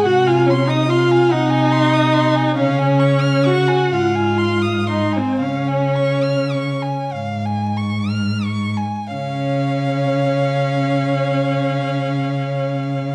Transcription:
0.04 C3 F#4 F#5
0.26 F4 F5 G#5
0.46 C#4 C#5 C6
0.67 D#4 D#5 D#6
0.88 F4 F5 C6
1.12 G#5
1.31 C3 D#4 D#5 F#5
1.50 G#5
1.72 C6
1.93 D#6
2.14 C6
2.36 G#5
2.56 C#3 C#4 C#5 F5
2.79 G#5
3.00 C#6
3.21 F6
3.45 F#4 F#5 C#6
3.68 G#5
3.91 G#2 F4 F5 F#5
4.16 G#5
4.38 C6
4.62 D#6
4.87 D#4 D#5 C6
5.13 C5 G#5
5.17 C4
5.40 C#3 C#4 C#5 F5
5.68 G#5
5.96 C#6
6.23 F6
6.53 C#6
6.82 G#5
7.13 G#2 F5
7.45 G#5
7.77 C#6
8.09 F6
8.44 C#6
8.77 G#5
9.12 C#3 C#4 C#5 F5

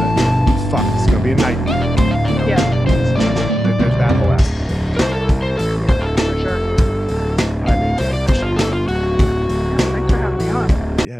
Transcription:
Already playing: A1 D2 A2 A5
0.16 G1 D2 B2, snare, open hi-hat
0.46 D2 B2, kick, open hi-hat
0.77 F#1 D2 A2, open hi-hat
1.08 D2 A2, kick, open hi-hat
1.38 E1 D2 B2, snare, open hi-hat
1.67 D2 B2 F5, open hi-hat
1.81 D5
1.97 D1 D2 A2 C5, kick, open hi-hat
2.11 F5
2.25 D5, open hi-hat
2.29 D2 A2
2.40 C5
2.56 F#1 D2 B2 F5, snare, open hi-hat
2.72 D5
2.87 D2 B2 C5, kick, open hi-hat
3.16 A1 D2 A2 D5, snare
3.35 snare
3.49 D2 A2, muted picked electric bass stroke
3.64 high tom
3.79 C2 D2 B2, mid tom
4.08 D2 B2, floor tom
4.24 floor tom
4.38 D1, kick, crash
4.68 D1, open hi-hat
4.96 C2 C5, snare, open hi-hat
5.12 A4
5.29 kick, open hi-hat
5.42 C5
5.57 A1 A4, open hi-hat
5.89 D1 C5, kick, open hi-hat
6.01 A4
6.17 A4, snare, open hi-hat
6.48 F1, open hi-hat
6.78 G1, kick, open hi-hat
7.08 D1, open hi-hat
7.38 D1, snare, open hi-hat
7.67 F5, kick, open hi-hat
7.98 C2 C5, open hi-hat
8.13 D5
8.27 G1 C5, kick, open hi-hat
8.42 F4
8.56 A4, snare, open hi-hat
8.72 F4
8.88 D1 F#4, open hi-hat
9.19 D1, kick, open hi-hat
9.49 D1, open hi-hat
9.78 C2, snare, open hi-hat
10.09 kick, open hi-hat
10.39 A1, open hi-hat
10.69 D1, kick, open hi-hat
10.98 snare, open hi-hat

